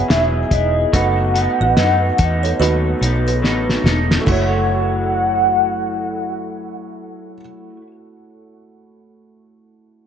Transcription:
0.00 0.39 F#3 medium
0.00 0.39 D#4 medium
0.00 0.40 E4 medium
0.00 0.40 B4 medium
0.00 0.12 F#5 loud
0.08 0.43 E1 medium
0.08 0.51 F#3 medium
0.08 0.51 B3 medium
0.08 0.51 E4 medium
0.08 0.49 G#4 medium
0.08 0.54 E5 medium
0.08 snare loud
0.08 closed hi-hat medium
0.50 0.84 E1 medium
0.50 0.94 E4 soft
0.50 0.92 G#4 soft
0.50 0.94 D#5 medium
0.50 kick medium
0.50 closed hi-hat medium
0.54 0.92 B3 soft
0.93 1.47 F#1 loud
0.93 1.34 F#3 medium
0.93 2.06 A3 medium
0.93 1.35 B3 medium
0.93 2.06 D#4 medium
0.93 1.35 D#4 medium
0.93 2.07 F#4 medium
0.93 1.33 A4 medium
0.93 2.07 B4 medium
0.93 1.34 D#5 medium
0.93 1.33 F#5 medium
0.93 3.41 F#5 medium
0.93 kick loud
0.93 closed hi-hat loud
1.34 1.77 D#4 soft
1.34 1.76 A4 medium
1.34 closed hi-hat medium
1.38 1.77 B3 soft
1.61 1.74 A1 medium
1.61 1.77 B4 medium
1.61 1.76 D#5 medium
1.77 2.10 F#2 medium
1.77 2.18 F#3 medium
1.77 2.19 B3 medium
1.77 2.19 D#4 medium
1.77 2.17 A4 medium
1.77 2.01 B4 medium
1.77 2.00 D#5 medium
1.77 snare medium
1.77 closed hi-hat medium
2.18 2.52 E2 medium
2.18 2.60 B3 soft
2.18 2.61 D#4 soft
2.18 2.60 A4 soft
2.18 kick medium
2.18 closed hi-hat medium
2.43 2.60 A4 medium
2.43 2.59 C#5 medium
2.43 closed hi-hat soft
2.59 2.93 D#2 medium
2.59 3.01 F#3 medium
2.59 3.73 A3 medium
2.59 3.02 B3 medium
2.59 3.73 D#4 medium
2.59 3.02 D#4 medium
2.59 2.84 F#4 medium
2.59 3.73 F#4 medium
2.59 3.00 A4 medium
2.59 2.83 B4 medium
2.59 3.74 B4 medium
2.59 closed hi-hat medium
3.01 3.43 B1 medium
3.01 3.44 D#4 medium
3.01 3.43 A4 medium
3.01 closed hi-hat medium
3.06 3.42 B3 soft
3.27 3.67 G#4 medium
3.27 3.66 B4 medium
3.27 closed hi-hat soft
3.42 3.76 A1 medium
3.42 3.84 F#3 medium
3.42 3.85 B3 medium
3.42 3.85 D#4 medium
3.42 3.83 A4 medium
3.42 snare soft
3.69 snare medium
3.84 4.18 E1 medium
3.84 4.26 B3 soft
3.84 4.27 D#4 soft
3.84 4.26 A4 soft
3.84 snare medium
4.11 snare medium
4.19 7.69 F#3 medium
4.19 7.32 A3 medium
4.25 7.38 F#1 medium
4.25 7.76 A3 medium
4.25 7.36 E4 medium
4.25 7.39 F#4 medium
4.25 6.73 A4 medium
4.25 7.39 F#5 loud
4.25 kick medium
4.25 floor tom medium
4.25 splash medium
4.31 7.81 E4 medium
4.31 7.42 C#5 medium
4.37 7.87 F#4 medium
4.41 7.91 C#5 medium

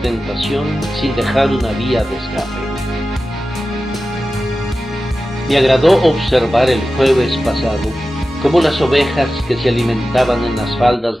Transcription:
0.00 0.43 G#3 medium
0.00 3.15 G#3 medium
0.00 0.12 C#4 medium
0.00 0.82 G#4 medium
0.00 6.24 F5 medium
0.04 0.39 G#1 loud
0.04 1.59 C4 medium
0.04 1.61 F4 loud
0.04 9.36 G#4 medium
0.04 1.61 C5 loud
0.04 3.13 C6 medium
0.04 3.13 D#6 medium
0.04 kick loud
0.04 closed hi-hat medium
0.08 1.62 D#5 loud
0.24 0.62 C4 medium
0.43 0.78 G#1 medium
0.43 1.21 G#3 medium
0.43 closed hi-hat medium
0.63 1.01 C4 medium
0.82 1.17 G#1 medium
0.82 2.38 G#4 medium
0.82 2.27 C5 medium
0.82 snare loud
0.82 closed hi-hat medium
0.82 tambourine medium
1.02 1.40 C4 medium
1.21 1.56 G1 medium
1.21 1.99 G#3 medium
1.21 closed hi-hat medium
1.41 1.79 C4 medium
1.60 1.95 G#1 loud
1.60 3.16 G#2 medium
1.60 2.77 C4 medium
1.60 2.79 F4 medium
1.60 2.77 C5 medium
1.60 2.75 D#5 medium
1.60 kick medium
1.60 closed hi-hat medium
1.80 2.18 C4 medium
1.99 2.34 G#1 loud
1.99 2.77 G#3 medium
1.99 kick medium
1.99 closed hi-hat medium
2.19 2.57 C4 medium
2.38 2.72 G#1 medium
2.38 3.39 G#4 medium
2.38 snare loud
2.38 closed hi-hat medium
2.38 tambourine medium
2.58 2.96 C4 medium
2.76 3.12 G#1 loud
2.76 3.39 G#3 medium
2.76 3.17 F4 medium
2.76 3.17 C5 medium
2.76 3.16 D#5 medium
2.76 closed hi-hat medium
2.97 3.24 C4 medium
3.14 3.50 A#1 loud
3.14 4.71 A#2 medium
3.14 4.72 F3 medium
3.14 4.70 G#3 medium
3.14 10.94 A#5 medium
3.14 6.25 D6 medium
3.14 kick medium
3.14 closed hi-hat medium
3.20 4.73 A#4 loud
3.36 3.74 D4 medium
3.55 3.90 A#1 medium
3.55 4.33 G#3 medium
3.55 closed hi-hat medium
3.75 4.13 D4 medium
3.94 4.28 A#1 loud
3.94 5.50 G#4 medium
3.94 snare loud
3.94 closed hi-hat medium
3.94 tambourine medium
4.14 4.51 D4 medium
4.33 4.67 G#1 medium
4.33 5.11 G#3 medium
4.33 closed hi-hat soft
4.53 4.91 D4 medium
4.70 5.06 A#1 loud
4.70 6.36 A#2 medium
4.70 5.90 G#3 medium
4.70 5.89 D4 medium
4.70 5.88 F4 medium
4.70 5.87 A#4 medium
4.70 6.17 F5 medium
4.70 kick medium
4.70 closed hi-hat medium
4.92 5.30 D4 medium
5.11 5.45 A#1 loud
5.11 5.89 G#3 medium
5.11 kick medium
5.11 closed hi-hat medium
5.31 5.68 D4 medium
5.50 5.84 A#1 loud
5.50 6.71 G#4 medium
5.50 snare loud
5.50 closed hi-hat medium
5.50 tambourine medium
5.70 6.07 D4 medium
5.87 6.23 A#1 loud
5.87 6.67 G#3 medium
5.87 6.26 G#3 medium
5.87 6.29 D4 medium
5.87 6.28 F4 medium
5.87 6.27 A#4 medium
5.87 closed hi-hat medium
6.09 6.36 D4 medium
6.26 6.62 D#2 loud
6.26 7.83 D#3 medium
6.26 9.37 D#5 medium
6.26 7.72 G5 medium
6.26 10.92 C#6 medium
6.26 kick loud
6.26 closed hi-hat medium
6.30 7.85 G#4 medium
6.30 7.85 A#4 loud
6.48 6.86 C#4 medium
6.66 7.01 D#2 loud
6.66 7.45 A#3 medium
6.66 closed hi-hat medium
6.87 7.25 C#4 medium
7.05 7.40 D#2 medium
7.05 8.62 G#4 medium
7.05 snare loud
7.05 closed hi-hat medium
7.05 tambourine medium
7.26 7.65 C#4 medium
7.45 7.79 C#2 medium
7.45 8.23 A#3 medium
7.45 closed hi-hat soft
7.65 8.03 C#4 medium
7.82 8.18 D#2 loud
7.82 9.48 D#3 medium
7.82 9.00 G#3 medium
7.82 9.03 C#4 medium
7.82 9.00 G#4 medium
7.82 8.99 A#4 medium
7.82 kick medium
7.82 closed hi-hat medium
8.04 8.42 C#4 medium
8.22 8.57 D#2 loud
8.22 9.00 A#3 medium
8.22 kick medium
8.22 closed hi-hat medium
8.42 8.81 C#4 medium
8.61 8.96 D#2 loud
8.61 9.48 G#4 medium
8.61 snare loud
8.61 closed hi-hat medium
8.61 tambourine medium
8.81 9.20 C#4 medium
9.00 9.35 D#2 loud
9.00 9.78 A#3 medium
9.00 9.40 G#4 medium
9.00 9.39 A#4 medium
9.00 9.75 A#4 medium
9.00 closed hi-hat medium
9.04 9.40 C#4 soft
9.20 9.59 C#4 medium
9.37 9.74 A#1 loud
9.37 10.94 A#2 medium
9.37 10.94 F3 medium
9.37 10.94 G#3 medium
9.37 10.94 C#4 loud
9.37 10.94 G#4 medium
9.37 10.94 F5 medium
9.37 kick loud
9.37 closed hi-hat medium
9.42 10.94 F4 medium
9.42 10.94 A#4 loud
9.59 9.98 C#4 medium
9.78 10.13 A#1 loud
9.78 10.56 G#3 medium
9.78 closed hi-hat medium
9.98 10.37 C#4 medium
10.17 10.52 A#1 loud
10.17 10.94 G#4 medium
10.17 snare loud
10.17 closed hi-hat medium
10.17 tambourine medium
10.37 10.75 C#4 medium
10.56 10.91 G#1 medium
10.56 10.94 G#3 medium
10.56 closed hi-hat medium
10.76 10.94 C#4 medium

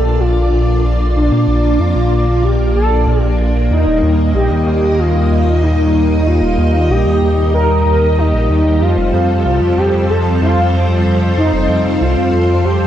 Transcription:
0.00 8.78 A#3 medium
0.00 3.67 D4 medium
0.00 3.67 F4 medium
0.00 0.21 A4 loud
0.00 1.13 A4 medium
0.00 3.67 D5 medium
0.04 0.19 A#1 medium
0.19 0.34 A#1 medium
0.19 0.83 F4 loud
0.36 0.50 A#1 medium
0.52 0.66 A#1 loud
0.68 0.82 A#1 medium
0.84 0.98 A#1 loud
1.00 1.14 A#1 medium
1.15 1.30 A#1 loud
1.15 1.80 D4 medium
1.32 1.46 A#2 medium
1.48 1.62 A#1 medium
1.64 1.78 A#1 medium
1.79 1.94 F2 loud
1.79 2.45 F4 medium
1.95 2.10 A#1 medium
2.11 2.26 A#1 loud
2.27 2.42 A#1 medium
2.43 2.58 A#1 loud
2.43 2.75 G4 loud
2.59 2.74 A#1 medium
2.75 2.90 A#1 medium
2.75 3.21 A4 loud
2.91 3.06 A#1 medium
3.07 3.22 A#1 loud
3.21 3.38 A#1 medium
3.21 3.35 G4 loud
3.39 3.54 A#1 medium
3.55 3.69 A#1 medium
3.71 3.85 D#2 loud
3.71 12.87 G3 medium
3.71 4.31 D#4 medium
3.71 8.78 D#4 medium
3.71 8.78 D#5 medium
3.87 4.01 D#1 medium
4.03 4.17 D#2 loud
4.19 4.33 D#2 medium
4.35 4.49 A#1 loud
4.35 5.00 G4 medium
4.51 4.65 D#2 medium
4.67 4.81 D#2 loud
4.82 4.97 D#2 medium
4.99 5.13 D#2 loud
4.99 5.64 F4 medium
5.14 5.29 D#2 medium
5.30 5.45 D#2 medium
5.46 5.61 D#2 medium
5.62 5.77 D#2 loud
5.62 6.28 D#4 medium
5.78 5.93 D#2 medium
5.94 6.09 D#2 medium
6.10 6.25 D#2 medium
6.26 6.41 D#2 loud
6.26 6.92 F4 loud
6.42 6.57 D#1 medium
6.58 6.73 D#2 medium
6.74 6.89 D#2 medium
6.90 7.05 A#1 loud
6.90 7.53 G4 loud
7.06 7.20 D#2 medium
7.22 7.36 D#2 loud
7.38 7.52 D#2 medium
7.54 7.69 D#2 loud
7.54 8.20 A#4 loud
7.70 7.84 D#2 medium
7.86 8.00 D#2 loud
8.02 8.16 D#2 medium
8.18 8.32 D#2 loud
8.18 8.83 D#4 loud
8.34 8.48 A#1 medium
8.50 8.64 D#2 loud
8.66 8.80 D#2 medium
8.82 8.96 F2 loud
8.82 12.87 C4 medium
8.82 9.79 F4 loud
8.82 12.87 F4 medium
8.82 12.87 A4 medium
8.82 12.87 C5 medium
8.98 9.12 F1 medium
9.14 9.28 F2 medium
9.30 9.44 F2 medium
9.46 9.60 C2 loud
9.62 9.76 F2 medium
9.78 9.92 F2 loud
9.78 10.11 G4 medium
9.94 10.08 F2 medium
10.09 10.24 F2 loud
10.09 10.41 A4 loud
10.25 10.40 F2 medium
10.41 10.56 F2 medium
10.41 11.01 F4 medium
10.57 10.72 F2 medium
10.73 10.88 F2 loud
10.89 11.04 F2 medium
11.05 11.20 F2 loud
11.21 11.36 F2 medium
11.37 11.52 F2 loud
11.37 12.03 D#4 medium
11.53 11.68 F1 medium
11.69 11.84 F2 medium
11.85 11.99 F2 medium
12.01 12.15 C2 loud
12.01 12.66 F4 medium
12.17 12.31 F2 medium
12.33 12.47 F2 loud
12.49 12.63 F2 medium
12.64 12.79 F2 loud
12.64 12.87 G4 loud
12.81 12.87 F2 medium

